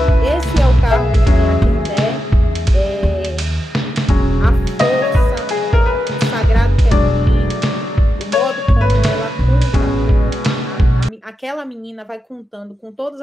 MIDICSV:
0, 0, Header, 1, 4, 480
1, 0, Start_track
1, 0, Key_signature, 4, "major"
1, 0, Tempo, 705882
1, 863, Time_signature, 4, 2, 24, 8
1, 7538, End_track
2, 0, Start_track
2, 0, Title_t, "Upright piano"
2, 0, Program_c, 0, 0
2, 0, Note_on_c, 0, 54, 52
2, 0, Note_on_c, 0, 59, 45
2, 0, Note_on_c, 0, 64, 70
2, 0, Note_on_c, 0, 71, 91
2, 590, Note_off_c, 0, 71, 0
2, 597, Note_off_c, 0, 64, 0
2, 615, Note_on_c, 0, 76, 90
2, 624, Note_on_c, 0, 68, 83
2, 833, Note_off_c, 0, 54, 0
2, 835, Note_off_c, 0, 59, 0
2, 857, Note_on_c, 0, 54, 54
2, 861, Note_on_c, 0, 56, 46
2, 866, Note_on_c, 0, 61, 61
2, 1204, Note_off_c, 0, 54, 0
2, 1206, Note_off_c, 0, 56, 0
2, 1209, Note_off_c, 0, 61, 0
2, 2272, Note_off_c, 0, 76, 0
2, 2276, Note_off_c, 0, 68, 0
2, 2779, Note_on_c, 0, 54, 51
2, 2782, Note_on_c, 0, 56, 50
2, 2787, Note_on_c, 0, 61, 59
2, 3262, Note_on_c, 0, 75, 90
2, 3413, Note_on_c, 0, 73, 81
2, 3420, Note_off_c, 0, 75, 0
2, 3474, Note_off_c, 0, 54, 0
2, 3475, Note_off_c, 0, 56, 0
2, 3478, Note_off_c, 0, 61, 0
2, 3495, Note_off_c, 0, 73, 0
2, 3502, Note_on_c, 0, 71, 76
2, 3726, Note_off_c, 0, 71, 0
2, 3744, Note_on_c, 0, 68, 78
2, 3885, Note_off_c, 0, 68, 0
2, 3897, Note_on_c, 0, 70, 77
2, 3983, Note_on_c, 0, 71, 77
2, 3986, Note_off_c, 0, 70, 0
2, 4206, Note_off_c, 0, 71, 0
2, 4698, Note_on_c, 0, 54, 53
2, 4702, Note_on_c, 0, 74, 93
2, 4703, Note_on_c, 0, 56, 48
2, 4707, Note_on_c, 0, 62, 56
2, 5393, Note_off_c, 0, 54, 0
2, 5396, Note_off_c, 0, 56, 0
2, 5397, Note_off_c, 0, 62, 0
2, 5665, Note_on_c, 0, 73, 97
2, 5691, Note_off_c, 0, 74, 0
2, 5990, Note_on_c, 0, 71, 84
2, 5993, Note_off_c, 0, 73, 0
2, 6618, Note_on_c, 0, 56, 59
2, 6622, Note_on_c, 0, 47, 51
2, 6627, Note_on_c, 0, 61, 62
2, 7159, Note_off_c, 0, 71, 0
2, 7538, Note_off_c, 0, 47, 0
2, 7538, Note_off_c, 0, 56, 0
2, 7538, Note_off_c, 0, 61, 0
2, 7538, End_track
3, 0, Start_track
3, 0, Title_t, "Upright bass"
3, 0, Program_c, 1, 32
3, 0, Note_on_c, 1, 37, 85
3, 355, Note_off_c, 1, 37, 0
3, 380, Note_on_c, 1, 35, 97
3, 601, Note_off_c, 1, 35, 0
3, 623, Note_on_c, 1, 35, 76
3, 843, Note_off_c, 1, 35, 0
3, 862, Note_on_c, 1, 40, 94
3, 1082, Note_off_c, 1, 40, 0
3, 1101, Note_on_c, 1, 39, 108
3, 1242, Note_off_c, 1, 39, 0
3, 1580, Note_on_c, 1, 40, 84
3, 1801, Note_off_c, 1, 40, 0
3, 2060, Note_on_c, 1, 39, 86
3, 2427, Note_off_c, 1, 39, 0
3, 2779, Note_on_c, 1, 28, 81
3, 3146, Note_off_c, 1, 28, 0
3, 4461, Note_on_c, 1, 30, 85
3, 4602, Note_off_c, 1, 30, 0
3, 4703, Note_on_c, 1, 28, 92
3, 5069, Note_off_c, 1, 28, 0
3, 5905, Note_on_c, 1, 32, 87
3, 6124, Note_off_c, 1, 32, 0
3, 6385, Note_on_c, 1, 35, 81
3, 6524, Note_off_c, 1, 35, 0
3, 6623, Note_on_c, 1, 33, 90
3, 6989, Note_off_c, 1, 33, 0
3, 7343, Note_on_c, 1, 35, 77
3, 7538, Note_off_c, 1, 35, 0
3, 7538, End_track
4, 0, Start_track
4, 0, Title_t, "Drums"
4, 57, Note_on_c, 9, 36, 91
4, 125, Note_off_c, 9, 36, 0
4, 291, Note_on_c, 9, 51, 55
4, 309, Note_on_c, 9, 38, 28
4, 359, Note_off_c, 9, 51, 0
4, 377, Note_off_c, 9, 38, 0
4, 385, Note_on_c, 9, 44, 58
4, 385, Note_on_c, 9, 51, 84
4, 393, Note_on_c, 9, 38, 119
4, 453, Note_off_c, 9, 44, 0
4, 453, Note_off_c, 9, 51, 0
4, 461, Note_off_c, 9, 38, 0
4, 535, Note_on_c, 9, 36, 93
4, 603, Note_off_c, 9, 36, 0
4, 774, Note_on_c, 9, 36, 91
4, 778, Note_on_c, 9, 51, 68
4, 842, Note_off_c, 9, 36, 0
4, 846, Note_off_c, 9, 51, 0
4, 861, Note_on_c, 9, 36, 119
4, 863, Note_on_c, 9, 51, 72
4, 929, Note_off_c, 9, 36, 0
4, 931, Note_off_c, 9, 51, 0
4, 1101, Note_on_c, 9, 36, 77
4, 1169, Note_off_c, 9, 36, 0
4, 1260, Note_on_c, 9, 51, 61
4, 1328, Note_off_c, 9, 51, 0
4, 1339, Note_on_c, 9, 44, 51
4, 1339, Note_on_c, 9, 51, 64
4, 1348, Note_on_c, 9, 38, 107
4, 1407, Note_off_c, 9, 44, 0
4, 1407, Note_off_c, 9, 51, 0
4, 1416, Note_off_c, 9, 38, 0
4, 1581, Note_on_c, 9, 36, 94
4, 1649, Note_off_c, 9, 36, 0
4, 1737, Note_on_c, 9, 51, 63
4, 1805, Note_off_c, 9, 51, 0
4, 1815, Note_on_c, 9, 51, 74
4, 1820, Note_on_c, 9, 36, 76
4, 1883, Note_off_c, 9, 51, 0
4, 1888, Note_off_c, 9, 36, 0
4, 2207, Note_on_c, 9, 51, 55
4, 2275, Note_off_c, 9, 51, 0
4, 2302, Note_on_c, 9, 44, 60
4, 2302, Note_on_c, 9, 51, 83
4, 2370, Note_off_c, 9, 44, 0
4, 2370, Note_off_c, 9, 51, 0
4, 2549, Note_on_c, 9, 38, 89
4, 2617, Note_off_c, 9, 38, 0
4, 2693, Note_on_c, 9, 51, 65
4, 2702, Note_on_c, 9, 38, 89
4, 2761, Note_off_c, 9, 51, 0
4, 2770, Note_off_c, 9, 38, 0
4, 2778, Note_on_c, 9, 51, 65
4, 2779, Note_on_c, 9, 36, 111
4, 2846, Note_off_c, 9, 51, 0
4, 2847, Note_off_c, 9, 36, 0
4, 3020, Note_on_c, 9, 36, 80
4, 3088, Note_off_c, 9, 36, 0
4, 3176, Note_on_c, 9, 51, 54
4, 3244, Note_off_c, 9, 51, 0
4, 3260, Note_on_c, 9, 44, 48
4, 3260, Note_on_c, 9, 51, 67
4, 3268, Note_on_c, 9, 38, 97
4, 3328, Note_off_c, 9, 44, 0
4, 3328, Note_off_c, 9, 51, 0
4, 3336, Note_off_c, 9, 38, 0
4, 3501, Note_on_c, 9, 36, 97
4, 3569, Note_off_c, 9, 36, 0
4, 3654, Note_on_c, 9, 51, 62
4, 3722, Note_off_c, 9, 51, 0
4, 3733, Note_on_c, 9, 51, 67
4, 3801, Note_off_c, 9, 51, 0
4, 3896, Note_on_c, 9, 36, 90
4, 3964, Note_off_c, 9, 36, 0
4, 4126, Note_on_c, 9, 51, 56
4, 4144, Note_on_c, 9, 38, 31
4, 4194, Note_off_c, 9, 51, 0
4, 4212, Note_off_c, 9, 38, 0
4, 4221, Note_on_c, 9, 44, 60
4, 4221, Note_on_c, 9, 51, 81
4, 4229, Note_on_c, 9, 38, 110
4, 4289, Note_off_c, 9, 44, 0
4, 4289, Note_off_c, 9, 51, 0
4, 4297, Note_off_c, 9, 38, 0
4, 4375, Note_on_c, 9, 36, 89
4, 4443, Note_off_c, 9, 36, 0
4, 4614, Note_on_c, 9, 36, 96
4, 4617, Note_on_c, 9, 51, 66
4, 4682, Note_off_c, 9, 36, 0
4, 4685, Note_off_c, 9, 51, 0
4, 4702, Note_on_c, 9, 36, 102
4, 4702, Note_on_c, 9, 51, 67
4, 4770, Note_off_c, 9, 36, 0
4, 4770, Note_off_c, 9, 51, 0
4, 4943, Note_on_c, 9, 36, 77
4, 5011, Note_off_c, 9, 36, 0
4, 5103, Note_on_c, 9, 51, 59
4, 5171, Note_off_c, 9, 51, 0
4, 5182, Note_on_c, 9, 44, 46
4, 5182, Note_on_c, 9, 51, 65
4, 5191, Note_on_c, 9, 38, 99
4, 5250, Note_off_c, 9, 44, 0
4, 5250, Note_off_c, 9, 51, 0
4, 5259, Note_off_c, 9, 38, 0
4, 5424, Note_on_c, 9, 36, 89
4, 5492, Note_off_c, 9, 36, 0
4, 5582, Note_on_c, 9, 51, 57
4, 5650, Note_off_c, 9, 51, 0
4, 5659, Note_on_c, 9, 51, 75
4, 5727, Note_off_c, 9, 51, 0
4, 5905, Note_on_c, 9, 36, 89
4, 5973, Note_off_c, 9, 36, 0
4, 6051, Note_on_c, 9, 51, 55
4, 6069, Note_on_c, 9, 38, 34
4, 6119, Note_off_c, 9, 51, 0
4, 6137, Note_off_c, 9, 38, 0
4, 6144, Note_on_c, 9, 44, 58
4, 6144, Note_on_c, 9, 51, 85
4, 6152, Note_on_c, 9, 38, 113
4, 6212, Note_off_c, 9, 44, 0
4, 6212, Note_off_c, 9, 51, 0
4, 6220, Note_off_c, 9, 38, 0
4, 6538, Note_on_c, 9, 51, 69
4, 6606, Note_off_c, 9, 51, 0
4, 6623, Note_on_c, 9, 36, 114
4, 6625, Note_on_c, 9, 51, 73
4, 6691, Note_off_c, 9, 36, 0
4, 6693, Note_off_c, 9, 51, 0
4, 6862, Note_on_c, 9, 36, 80
4, 6930, Note_off_c, 9, 36, 0
4, 7020, Note_on_c, 9, 51, 59
4, 7088, Note_off_c, 9, 51, 0
4, 7103, Note_on_c, 9, 44, 48
4, 7103, Note_on_c, 9, 51, 70
4, 7112, Note_on_c, 9, 38, 108
4, 7171, Note_off_c, 9, 44, 0
4, 7171, Note_off_c, 9, 51, 0
4, 7180, Note_off_c, 9, 38, 0
4, 7342, Note_on_c, 9, 36, 80
4, 7410, Note_off_c, 9, 36, 0
4, 7497, Note_on_c, 9, 51, 66
4, 7538, Note_off_c, 9, 51, 0
4, 7538, End_track
0, 0, End_of_file